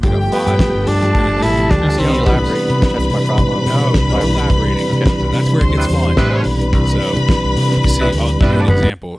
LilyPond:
<<
  \new Staff \with { instrumentName = "String section" } { \time 4/4 \key c \major \tempo 4 = 108 <g' g''>4. <a' a''>2 <b' b''>8~ | <b' b''>1~ | <b' b''>2 <c'' c'''>4. <b' b''>8~ | <b' b''>1 | }
  \new Staff \with { instrumentName = "Horn section" } { \time 4/4 \key c \major r1 | r1 | r2 r16 <g b e' b'>16 r8 <g b e' b'>8 r8 | r2 r16 <g b e' b'>16 r8 <g b e' b'>8 r8 | }
  \new Staff \with { instrumentName = "Tenor saxophone" } { \time 4/4 \key c \major r8 b4 d'4 e'8 d'8 c'8 | b4. r2 r8 | r1 | r2. r8 b8 | }
  \new Staff \with { instrumentName = "Tonewheel organ" } { \clef bass \time 4/4 \key c \major << { <f a g'>2.~ <f a g'>8 <c e d'>8~ | <c e d'>1~ | <c e d'>1~ | <c e d'>1 | } \\ { g1~ | g1~ | g1~ | g1 | } >> }
  \new Staff \with { instrumentName = "Fingered electric bass" } { \clef bass \time 4/4 \key c \major g,,8 r16 g,16 r16 g,,16 g,8 g,,8 a,,8 d,8 c,8~ | c,8 r16 c16 r16 c,16 c8. r16 b,8 c,8 b,,8 | c,8 r16 c16 r16 c,16 c8 d,8 e,8 a,8 b,,8 | c,8 r16 c16 r16 c,16 c8 c,8 d,8 g,8 fis,,8 | }
  \new DrumStaff \with { instrumentName = "Drums" } \drummode { \time 4/4 <hh bd>8 hho16 hh16 <hh bd sn>8 hho16 <hh sn>16 <hh bd>8 hho16 hh16 <hh bd sn>8 hho16 hh16 | <hh bd>8 hho16 hh16 <hh bd sn>8 hho16 hh16 <hh bd>8 hho16 hh16 <hh bd sn>8 hho16 hh16 | <hh bd>8 hho16 hh16 <hh bd sn>8 hho16 hh16 <hh bd>8 hho16 hh16 <hh bd sn>8 hho16 hh16 | <hh bd>8 hho16 hh16 <hh bd sn>8 hho16 <hh sn>16 <hh bd>8 hho16 hh16 <bd sn>8 toml16 tomfh16 | }
>>